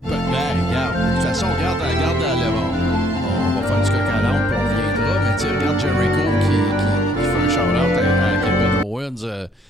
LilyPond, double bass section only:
\new Staff \with { instrumentName = "Double bass section" } { \clef bass \time 4/4 \key f \major \tempo 4 = 136 f,,4 f,,4 f,,4 f,,4 | e,,4 e,,4 f,,4 f,,4 | g,,4 g,,4 g,,4 g,,4 | fis,,4 fis,,4 g,,4 g,,4 |
\key d \dorian f,,4 f,,4 fis,,4 fis,,4 | }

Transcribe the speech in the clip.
Ben, regarde, de toute façon, regarde, on, on va faire du coq à l'âne puis on reviendra, mais tu regarde Jericho qui, qui, qui fait un shout-out à, à Kevin Owens euh,